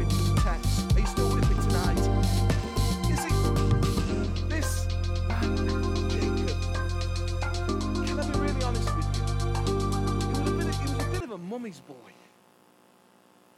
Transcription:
Already playing: fingered electric bass G1, string section F4 A#4 G5 D6
0.10 open hi-hat, low conga
0.26 closed hi-hat
0.37 clean electric guitar D5, kick, snare, closed hi-hat
0.51 high conga
0.63 fingered electric bass G1, open hi-hat
0.78 closed hi-hat, low conga
0.90 fingered electric bass A#1, kick, closed hi-hat
1.05 clean electric guitar G5
1.16 fingered electric bass G1, tine electric piano G3 A#3 D4 F4 G4, clean electric guitar G4, open hi-hat
1.31 clean electric guitar G4, closed hi-hat
1.43 clean electric guitar G4, kick, snare, closed hi-hat
1.58 clean electric guitar G4, high bongo
1.70 clean electric guitar G4, open hi-hat, high conga
1.84 fingered electric bass G1, clean electric guitar G4, closed hi-hat, high bongo, low conga
1.96 fingered electric bass G1, tine electric piano G3 A#3 D4 F4 G4, clean electric guitar G4, string section C6, closed hi-hat
2.22 open hi-hat, low conga
2.37 closed hi-hat, high bongo
2.50 clean electric guitar D5, snare, closed hi-hat
2.64 high bongo, high conga
2.76 fingered electric bass G1, open hi-hat, high bongo
2.90 closed hi-hat, low conga
3.03 fingered electric bass A#1, closed hi-hat
3.17 clean electric guitar G5
3.29 fingered electric bass G1, clean electric guitar G4, open hi-hat
3.43 tine electric piano G3 A#3 D4 F4 A#4, clean electric guitar G4, closed hi-hat, high bongo
3.56 clean electric guitar G4, snare, closed hi-hat
3.71 clean electric guitar G4, high tom
3.83 clean electric guitar G4, snare, open hi-hat, high conga
3.96 fingered electric bass F1, clean electric guitar G4, snare, closed hi-hat, low conga
4.09 fingered electric bass F1, tine electric piano G#3 C4 D#4 F4 G4, clean electric guitar F4, string section F4 C5 D#6, closed hi-hat
4.24 closed hi-hat
4.36 closed hi-hat
4.50 closed hi-hat
4.62 clean electric guitar C5, closed hi-hat
4.77 closed hi-hat
4.90 closed hi-hat
5.04 closed hi-hat
5.16 closed hi-hat
5.30 clean electric guitar F5, closed hi-hat
5.41 tine electric piano G#3 C4 D#4 F4 G4, clean electric guitar F4, closed hi-hat
5.56 clean electric guitar G4, closed hi-hat
5.68 clean electric guitar F4, closed hi-hat
5.83 clean electric guitar F4, closed hi-hat
5.95 clean electric guitar F4, closed hi-hat
6.09 clean electric guitar F4, closed hi-hat
6.21 tine electric piano G#3 C4 D#4 F4 G4, clean electric guitar F4, closed hi-hat
6.37 closed hi-hat
6.48 closed hi-hat
6.62 closed hi-hat
6.74 clean electric guitar C5, closed hi-hat
6.89 closed hi-hat
7.01 closed hi-hat
7.16 closed hi-hat
7.28 closed hi-hat
7.42 clean electric guitar F5, closed hi-hat
7.54 clean electric guitar F4, closed hi-hat
7.68 tine electric piano G#3 C4 D#4 F4, clean electric guitar G4, closed hi-hat
7.81 clean electric guitar F4, closed hi-hat
7.95 clean electric guitar F4, closed hi-hat
8.07 clean electric guitar F4, closed hi-hat
8.22 clean electric guitar F4, closed hi-hat
8.33 fingered electric bass G1, tine electric piano G3 A#3 D4 F4 G4, clean electric guitar G4, string section A#4 G5 D6, closed hi-hat
8.48 closed hi-hat
8.61 closed hi-hat
8.75 closed hi-hat
8.87 clean electric guitar D5, closed hi-hat
9.02 closed hi-hat
9.14 closed hi-hat
9.27 closed hi-hat
9.40 closed hi-hat
9.54 clean electric guitar G5, closed hi-hat
9.66 tine electric piano G3 A#3 D4 F4 G4, clean electric guitar G4, closed hi-hat
9.80 clean electric guitar G4, closed hi-hat
9.92 clean electric guitar G4, closed hi-hat
10.07 clean electric guitar G4, closed hi-hat
10.19 clean electric guitar G4, closed hi-hat
10.34 clean electric guitar G4, closed hi-hat
10.46 tine electric piano G3 A#3 D4 F4 G4, clean electric guitar G4, closed hi-hat
10.61 closed hi-hat
10.72 closed hi-hat
10.87 closed hi-hat
10.99 clean electric guitar D5, closed hi-hat
11.14 closed hi-hat

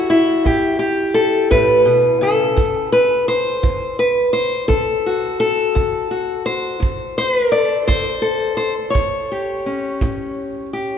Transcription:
Already playing: steel-string acoustic guitar E3 F#4
0.10 steel-string acoustic guitar E4
0.45 steel-string acoustic guitar A2 G4, kick
0.79 steel-string acoustic guitar G4
1.14 steel-string acoustic guitar A4
1.51 steel-string acoustic guitar A2 B4, kick
1.85 steel-string acoustic guitar B2
2.21 steel-string acoustic guitar C#3 A4
2.56 steel-string acoustic guitar D3, kick
2.92 steel-string acoustic guitar B4
3.28 steel-string acoustic guitar C5
3.63 steel-string acoustic guitar D3, kick
3.99 steel-string acoustic guitar B4
4.33 steel-string acoustic guitar C5
4.68 steel-string acoustic guitar D3 A4, kick
5.06 steel-string acoustic guitar F#4
5.40 steel-string acoustic guitar A4
5.75 steel-string acoustic guitar D3, kick
6.11 steel-string acoustic guitar F#4
6.46 steel-string acoustic guitar C5
6.80 steel-string acoustic guitar D3, kick
7.18 steel-string acoustic guitar B4
7.45 steel-string acoustic guitar A#4
7.52 steel-string acoustic guitar D5
7.63 steel-string acoustic guitar A4
7.87 steel-string acoustic guitar D3 C5, kick
8.22 steel-string acoustic guitar A4
8.57 steel-string acoustic guitar C5
8.90 steel-string acoustic guitar C#5
8.94 steel-string acoustic guitar A2, kick
9.32 steel-string acoustic guitar G4
9.66 steel-string acoustic guitar C#4
10.01 steel-string acoustic guitar A2, kick
10.73 steel-string acoustic guitar G4

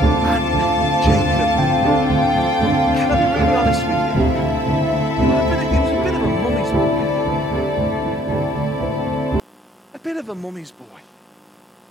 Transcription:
Already playing: grand piano G5, violin section D6 A6
0.00 cello section D2, double bass section D2, viola section D3 C4, violin section F4 A4 A5, glass harmonica C5 F5 A5
0.27 cello section D2, viola section A3
0.54 double bass section D2, cello section D2, viola section F3
0.79 cello section D2, viola section A3
1.05 double bass section D2, cello section D2, viola section D3
1.31 cello section D2, viola section A3
1.57 cello section D2, double bass section D2, viola section F3, grand piano G5
1.83 cello section D2, viola section D3
2.07 double bass section D2, cello section D2, viola section A3, violin section G5
2.35 cello section D2, viola section F3
2.60 double bass section D2, cello section D2, viola section D3
2.87 cello section D2, viola section A3
3.11 double bass section D2, cello section D2, viola section F3, violin section F5
3.39 cello section D2, viola section D3
3.63 double bass section D2, cello section D2, viola section A3
3.90 cello section D2, viola section F3
4.14 double bass section D2, cello section D2, viola section C3 C4, timpani D3, violin section E4 A4 E5, glass harmonica C5 E5 A5, taiko
4.42 cello section D2, viola section A3
4.67 double bass section D2, cello section D2, viola section E3
4.94 cello section D2, viola section A3
5.19 double bass section D2, cello section D2, viola section C3
5.45 cello section D2, viola section A3
5.70 double bass section D2, cello section D2, viola section E3, taiko
5.96 cello section D2, viola section C3
6.22 double bass section D2, cello section D2, viola section A3, violin section D5
6.48 cello section D2, viola section E3
6.73 double bass section D2, cello section D2, viola section C3, grand piano E4 E5
7.00 cello section D2, viola section A3
7.26 double bass section D2, cello section D2, viola section E3
7.52 cello section D2, viola section C3
7.77 double bass section D2, cello section D2, viola section A3
8.03 cello section D2, viola section E3
8.27 double bass section D2, cello section D2, viola section C3 C4, violin section E4 A4 D5, glass harmonica C5 E5 A5
8.55 cello section D2, viola section A3
8.80 double bass section D2, cello section D2, viola section E3, grand piano C5
9.07 cello section D2, viola section A3
9.31 double bass section D2, cello section D2, viola section C3, violin section C5

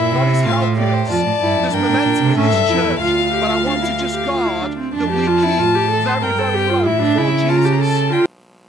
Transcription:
Already playing: cello A#2, violin E4 E5
0.13 cello C3
0.45 cello A2, violin F4 F5
0.62 violin E5
0.78 violin G4 D5
0.94 violin C5
1.09 cello F2, viola F4, violin D5 A5
1.26 cello A2
1.41 cello G2, viola E4
1.58 cello F2
1.73 cello G2, viola D4, violin A#4 G5
1.89 cello A2
2.05 cello A#2
2.21 cello C3
2.37 cello A2, viola C#4, violin A4 E5
2.53 cello G2
2.69 cello F2, viola E4
2.85 cello E2
3.01 cello D2, viola F4, violin F5
3.33 viola G4
3.50 viola F4
3.66 viola D4
3.82 viola E4
3.98 viola F4
4.14 viola G4
4.30 viola F4
4.46 viola E4
4.62 viola D4
4.78 viola C4
4.94 cello F2, viola D4, violin A5
5.11 viola G4
5.27 viola F4
5.43 viola E4
5.59 cello A2, viola F4
5.75 viola G4
5.91 viola A4
6.07 viola C5
6.22 cello G2, viola A#4, violin G5
6.38 viola A4
6.54 viola G4
6.69 viola F4
6.86 cello A2, viola E4, violin E5
7.02 viola D4
7.17 cello C#3, viola E4
7.49 viola F4, violin A5
7.57 violin A#5
7.65 viola G4, violin A5
7.73 violin A#5
7.81 viola A4, violin A5
8.12 cello D3, viola F4, violin G5

